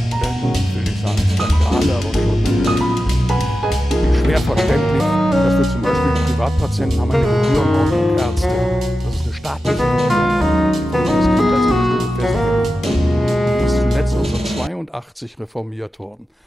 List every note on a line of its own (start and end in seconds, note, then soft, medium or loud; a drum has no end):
0.00 0.22 A#2 medium
0.11 0.23 A#5 medium
0.11 ride medium
0.23 0.53 B2 medium
0.23 0.44 F#5 medium
0.23 ride medium
0.42 0.53 D#3 medium
0.42 0.53 G#3 medium
0.42 0.54 C#4 medium
0.42 0.54 F#4 medium
0.54 0.85 F#2 loud
0.54 hi-hat pedal medium
0.54 ride medium
0.86 1.17 G#2 medium
0.86 ride medium
1.06 snare soft
1.17 1.48 F#2 medium
1.17 hi-hat pedal medium
1.17 ride medium
1.28 snare soft
1.37 1.50 D#6 loud
1.37 snare soft
1.37 ride medium
1.49 1.68 D#2 medium
1.49 1.70 B5 medium
1.49 ride medium
1.60 snare soft
1.69 1.81 C#3 medium
1.69 1.81 F#3 medium
1.69 1.81 B3 medium
1.69 1.81 F4 medium
1.69 muted upright bass stroke soft
1.69 snare soft
1.81 2.12 F#1 loud
1.81 hi-hat pedal medium
1.81 ride medium
2.01 ride medium
2.13 2.43 G#1 medium
2.13 2.31 F3 medium
2.13 2.31 A#3 medium
2.13 2.32 D#4 medium
2.13 2.32 G#4 medium
2.13 ride medium
2.44 2.74 A1 medium
2.44 2.92 C#3 medium
2.44 2.93 F#3 medium
2.44 2.93 B3 medium
2.44 2.93 F4 medium
2.44 hi-hat pedal medium
2.44 ride medium
2.64 2.78 D#6 loud
2.64 snare medium
2.64 ride medium
2.75 3.06 A#1 medium
2.75 ride medium
2.81 2.91 B5 loud
2.97 ride medium
3.06 3.37 B1 loud
3.06 hi-hat pedal medium
3.06 ride medium
3.29 3.58 B4 medium
3.29 3.59 F#5 medium
3.29 3.59 G#5 medium
3.29 3.59 B5 loud
3.29 ride medium
3.38 3.57 G#1 medium
3.38 ride medium
3.58 muted upright bass stroke soft
3.63 3.70 G#4 medium
3.63 3.70 B4 medium
3.63 3.70 D#5 medium
3.63 3.69 G#5 loud
3.70 4.02 C#2 medium
3.70 hi-hat pedal medium
3.70 ride medium
3.91 4.33 F3 medium
3.91 4.33 A#3 medium
3.91 4.33 D#4 medium
3.91 4.33 G#4 medium
3.91 ride medium
4.03 4.33 B1 loud
4.03 high tom medium
4.14 high tom medium
4.24 high tom medium
4.34 4.53 A#1 loud
4.34 floor tom medium
4.34 hi-hat pedal medium
4.47 floor tom medium
4.54 4.68 A#2 medium
4.54 4.71 F#3 medium
4.54 muted upright bass stroke soft
4.54 snare loud
4.67 5.28 G#1 medium
4.67 5.01 D#3 medium
4.67 5.02 A#3 medium
4.67 kick medium
4.67 crash medium
5.00 5.32 F#3 medium
5.00 5.34 D#4 medium
5.00 closed hi-hat soft
5.30 5.78 B1 medium
5.30 5.63 F#3 medium
5.30 5.64 C#4 medium
5.30 open hi-hat soft
5.63 closed hi-hat medium
5.82 5.93 D#3 medium
5.82 6.43 D#3 medium
5.82 5.94 G#3 medium
5.82 6.44 B3 medium
5.82 5.94 C#4 medium
5.82 5.94 F#4 medium
5.82 muted upright bass stroke soft
5.82 open hi-hat soft
5.93 6.55 D#2 medium
5.93 open hi-hat soft
6.15 snare medium
6.27 closed hi-hat medium
6.46 open hi-hat soft
6.57 6.88 G#2 medium
6.57 open hi-hat soft
6.78 7.20 D#3 medium
6.78 7.20 G#3 soft
6.78 7.20 C#4 medium
6.78 7.20 F#4 medium
6.89 7.19 D#2 medium
6.89 closed hi-hat medium
7.11 7.26 C#3 medium
7.11 7.26 A#3 medium
7.11 open hi-hat soft
7.22 7.52 G#2 medium
7.22 7.59 B2 medium
7.22 7.60 G#3 loud
7.22 open hi-hat soft
7.42 snare soft
7.53 7.87 F#2 medium
7.53 7.83 A2 medium
7.53 closed hi-hat soft
7.58 7.88 D#3 medium
7.74 open hi-hat soft
7.85 8.46 D#2 medium
7.85 8.17 G#2 medium
7.85 open hi-hat soft
7.91 8.18 F3 medium
8.18 snare soft
8.18 closed hi-hat medium
8.37 8.99 A#2 medium
8.37 kick medium
8.37 open hi-hat soft
8.42 9.00 F#3 medium
8.49 9.10 B1 medium
8.49 open hi-hat soft
8.81 closed hi-hat soft
9.00 open hi-hat soft
9.13 9.74 D#2 medium
9.13 open hi-hat soft
9.45 closed hi-hat medium
9.64 9.70 B2 medium
9.64 9.76 F3 medium
9.64 9.72 G#3 medium
9.64 9.76 A#3 medium
9.64 9.76 D#4 medium
9.64 9.76 G#4 medium
9.64 snare soft
9.64 open hi-hat soft
9.77 10.38 B1 medium
9.77 10.07 D#3 medium
9.77 10.08 B3 medium
9.77 open hi-hat soft
9.97 snare soft
10.10 10.43 G#3 medium
10.10 10.43 F4 medium
10.10 closed hi-hat medium
10.30 open hi-hat soft
10.40 11.01 D#2 medium
10.40 10.89 D#3 medium
10.40 10.73 F#3 medium
10.40 10.89 G#3 medium
10.40 10.89 C#4 medium
10.40 10.73 D#4 medium
10.40 10.89 F#4 medium
10.40 open hi-hat soft
10.73 closed hi-hat medium
10.92 11.34 C#3 medium
10.92 11.06 D#3 medium
10.92 11.34 F#3 medium
10.92 11.34 B3 medium
10.92 11.09 B3 medium
10.92 11.35 F4 medium
10.92 open hi-hat soft
11.04 11.65 G#1 medium
11.04 11.40 F#3 medium
11.04 11.41 D#4 medium
11.04 snare soft
11.04 open hi-hat soft
11.24 kick soft
11.37 11.71 B3 medium
11.37 11.73 G#4 loud
11.37 closed hi-hat soft
11.55 11.67 F3 medium
11.55 11.67 A#3 medium
11.55 11.67 D#4 medium
11.55 11.67 G#4 medium
11.55 open hi-hat soft
11.68 12.29 B1 medium
11.68 12.01 A#3 medium
11.68 12.02 F#4 medium
11.68 open hi-hat soft
11.89 12.00 F3 medium
11.89 12.00 A#3 medium
11.89 12.00 D#4 medium
11.89 12.00 G#4 medium
12.00 closed hi-hat medium
12.20 12.34 A#2 medium
12.20 12.36 F#3 medium
12.20 open hi-hat soft
12.32 12.62 G#1 medium
12.32 12.64 D#3 medium
12.32 12.65 A#3 medium
12.32 open hi-hat soft
12.63 12.93 F#1 medium
12.63 closed hi-hat soft
12.83 14.51 B2 medium
12.83 13.26 C#3 medium
12.83 13.26 F#3 medium
12.83 14.52 G#3 medium
12.83 13.26 B3 medium
12.83 13.26 F4 medium
12.83 snare medium
12.83 ride medium
12.95 13.56 D#2 medium
13.28 closed hi-hat soft
13.47 open hi-hat soft
13.58 14.20 B1 medium
13.58 13.77 C#3 medium
13.58 13.77 F#3 medium
13.58 13.78 B3 medium
13.58 13.78 F4 medium
13.58 open hi-hat soft
13.91 closed hi-hat medium
14.10 14.22 F3 medium
14.10 14.22 A#3 medium
14.10 14.23 D#4 medium
14.10 14.23 G#4 medium
14.10 open hi-hat soft
14.22 14.67 D#2 medium
14.22 snare soft
14.33 snare medium
14.44 snare medium
14.56 snare medium